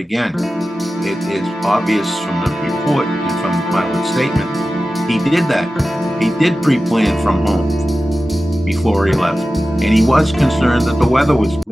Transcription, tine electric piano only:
0.34 F3 A3
0.40 D4 E4
2.42 F3 A3
2.48 D4 E4
3.67 F3 A3
3.73 D4 E4
5.76 F3 A3
5.82 D4 E4
7.01 A3 F4
7.07 D4 E4
9.09 F3 A3
9.15 D4 E4
10.34 A3 F4
10.40 D4 E4

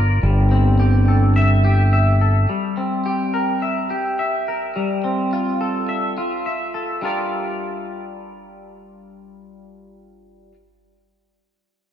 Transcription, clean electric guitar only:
Already playing: F4 A#4 D5
0.23 G3
0.51 C4
0.80 G4
1.08 A4
1.36 E5
1.64 G4
1.93 E5
2.21 A4
2.49 G3
2.77 C4
3.06 G4
3.34 A#4
3.62 E5
3.90 G4
4.19 E5
4.48 A#4
4.76 G3
5.04 C4
5.33 F4
5.61 A4
5.89 E5
6.18 F4
6.46 E5
6.74 A4
7.01 G3 D4 F4 A#4 D5

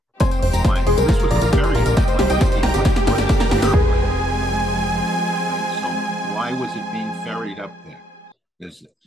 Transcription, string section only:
0.20 F3 G#3 C4 G4
1.09 D3 A#3 F4
1.97 C3 G3 D#4
2.85 D3 G3 G4
3.73 F3 G#3 C4

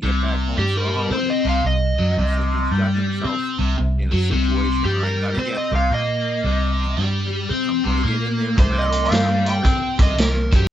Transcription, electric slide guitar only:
0.59 G4
0.77 A#4
1.13 C5
1.30 D#5
1.49 F5
1.66 D#5
4.85 G4
5.03 A#4
5.39 C5
5.57 D#5
5.75 F5
5.94 D#5
8.60 C5
8.79 D#5
9.13 F5
9.49 G5
10.02 D#5
10.20 A#4
10.56 G4

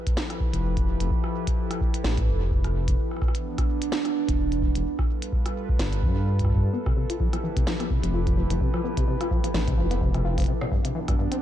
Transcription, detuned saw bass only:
0.54 F1
1.00 F1
2.04 A1
2.28 F1
4.29 E1
4.75 E1
5.79 G1
6.03 G2
8.04 F1
8.50 F1
9.54 A1
9.78 F1

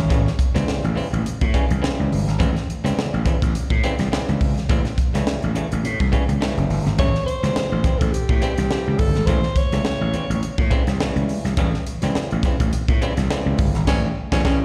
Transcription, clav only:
0.09 C#3 E3 G3 A3
0.26 G3 A3
0.54 C#3 E3 G3 C4
0.95 C#3 E3 G3 C4
1.12 G3 A3
1.25 G3 C4
1.54 C#3 E3 G3 C#4
1.69 G3
1.82 C#3 E3 G3 C4
2.39 C#3 E3 G3 C4
2.55 G3 C#4
2.84 C#3 E3 G3 C4
3.26 C#3 E3 G3 C4
3.43 G3 C#4
3.54 G3 C4
3.84 C#3 E3 G3 C4
4.00 C4
4.12 C#3 E3 G3 C4
4.69 C#3 E3 G3 C4
4.86 G3 C4
5.14 C#3 E3 G3 A3
5.55 C#3 E3 G3 A3
5.71 G3
5.84 G3 C#4
6.12 C#3 E3 G3 C#4
6.41 C3 E3 G3 A3
6.47 C#3
6.99 C#3 E3 G3 A3
7.16 C4
7.43 C#3 E3 G3 C4
7.85 C#3 E3 G3 C4
8.01 G3 C4
8.13 G3 C4
8.42 C#3 E3 G3 C4
8.71 C#3 E3 G3 C4
9.28 C#3 E3 G3 A3
9.44 G3 C4
9.72 C#3 E3 G3 A3
10.13 C#3 E3 G3 C4
10.31 A3
10.43 G3 C4
10.70 C#3 E3 G3 C4
10.87 G3 C4
11.01 C#3 E3 G3 A3
11.58 C#3 E3 G3 A3
11.74 G3 C#4
12.03 C#3 E3 G3 C4
12.44 C#3 E3 G3 C4
12.60 G3 C#4
12.73 G3 C4
13.02 C#3 E3 G3 C4
13.17 G3 C4
13.30 C#3 E3 G3 C4
13.87 C#3 E3 G3 C4
14.32 C#3 E3 G3 C4
14.45 C#3 E3 G3 C4

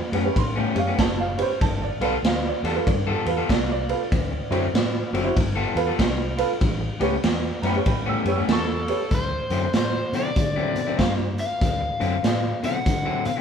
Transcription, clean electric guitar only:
0.12 A2 G3 B3 C#4
0.36 muted clean electric guitar stroke
0.56 A2 G3 B3 C#4
0.87 A2 G3 B3 C#4
1.18 muted clean electric guitar stroke
1.82 muted clean electric guitar stroke
2.01 G3 B3 F4 A4
2.26 muted clean electric guitar stroke
2.64 G3 B3 F4 A4
2.88 muted clean electric guitar stroke
3.07 G3 B3 F4 A4
3.37 G3 B3 F4 A4
3.69 muted clean electric guitar stroke
4.31 muted clean electric guitar stroke
4.51 D3 F#3 C4 E4
4.75 muted clean electric guitar stroke
5.13 D3 F#3 C4 E4
5.36 muted clean electric guitar stroke
5.56 G3 B3 F4 A4
5.87 G3 B3 F4 A4
6.18 muted clean electric guitar stroke
6.80 muted clean electric guitar stroke
7.00 A2 G3 B3 C#4
7.24 muted clean electric guitar stroke
7.63 A2 G3 B3 C#4
7.87 muted clean electric guitar stroke
8.06 A2 G3 B3 C#4
8.36 A2 G3 B3 C#4
8.68 muted clean electric guitar stroke
9.31 muted clean electric guitar stroke
9.51 D3 F#3 C4 E4
9.75 muted clean electric guitar stroke
10.13 D3 F#3 C4 E4
10.37 muted clean electric guitar stroke
10.56 D3 F#3 C4 E4
10.87 D3 F#3 C4 E4
11.19 muted clean electric guitar stroke
11.81 muted clean electric guitar stroke
12.00 D3 F#3 C4 E4
12.23 muted clean electric guitar stroke
12.63 D3 F#3 C4 E4
12.86 muted clean electric guitar stroke
13.05 D3 F#3 C4 E4
13.36 F#3 C4 E4

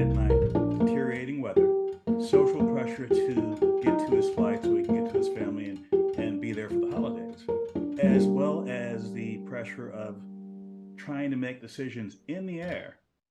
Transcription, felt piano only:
0.30 A#4
0.55 D4
0.80 A#3
1.56 G4
2.07 A#3
2.33 G4
2.60 A#3
3.10 G4
3.37 D#4
3.62 G4
3.86 D#4
4.12 G4
4.37 A#3
4.63 F4
4.89 A#3
5.14 G4
5.40 D4
5.92 G4
6.18 D4
6.70 F4
6.96 A#3
7.48 A#4
7.75 D4
8.03 G3 A#3
8.11 D4 G4

